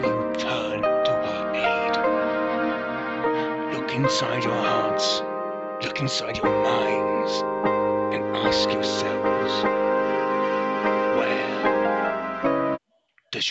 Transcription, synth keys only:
\new Staff \with { instrumentName = "Synth keys" } { \time 4/4 \key aes \major \tempo 4 = 75 << { <ees' c''>4 <g' ees''>4 <bes' f''>8 <ees' c''>4. | <ees' bes'>4 <ees' c''>8. <g' ees''>4.~ <g' ees''>16 r8 | r1 | r2 r8 aes''16 f''16 fes''8 des''8 | } \\ { <g bes ees'>1 | r4. <g aes ees'>4. r4 | <aes ees' g' bes' c''>4. <aes ees' g' bes' c''>4 <aes ees' g' bes' c''>4 <aes ees' g' bes' c''>8 | <aes ees' g' bes' c''>4. <aes ees' g' bes' c''>4 <aes ees' g' bes' c''>8 r8 <des des' fes' ces'' ees''>8 | } >> }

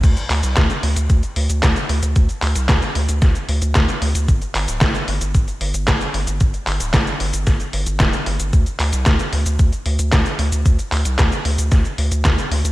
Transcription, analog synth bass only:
\new Staff \with { instrumentName = "Analog synth bass" } { \clef bass \time 4/4 \key c \lydian \tempo 4 = 113 d,16 r16 d,16 c,16 d,16 r16 d,16 d,16 d,16 r16 d,16 d,16 d,16 r16 d,16 d,16 | d,16 r16 d,16 c,16 d,16 r16 d,16 d,16 d,16 r16 d,16 d,16 d,16 r16 d,16 d,16 | g,,16 r16 g,,16 d,,16 g,,16 r16 g,,16 g,,16 g,,16 r16 g,,16 g,,16 g,,16 r16 g,,16 g,,16 | g,,16 r16 g,,16 d,,16 g,,16 r16 g,,16 g,,16 g,,16 r16 g,,16 g,,16 d,,16 r16 g,,16 g,,16 |
d,16 r16 d,16 c,16 d,16 r16 d,16 d,16 d,16 r16 d,16 d,16 d,16 r16 d,16 d,16 | d,16 r16 d,16 c,16 d,16 r16 d,16 d,16 d,16 r16 d,16 d,16 d,16 r16 d,16 d,16 | }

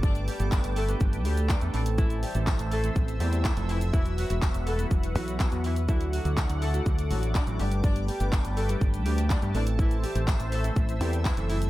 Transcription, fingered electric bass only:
\new Staff \with { instrumentName = "Fingered electric bass" } { \clef bass \time 4/4 \key a \dorian \tempo 4 = 123 g,,8. g,,8 g,,8. g,,8 d,8. e,16 a,,8~ | a,,8. a,,8 a,,8. a,,8 e,8. f,,8. | e,,8. e,,8 e,,8. e,,8 b,,8. e,8. | d,8. d,8 d,8. d,8 a,,8. a,,16 g,,8~ |
g,,8. g,,8 g,,8. g,,8 d,8. g,16 a,,8~ | a,,8. a,,8 a,,8. a,,8 e,8. fis,,8. | }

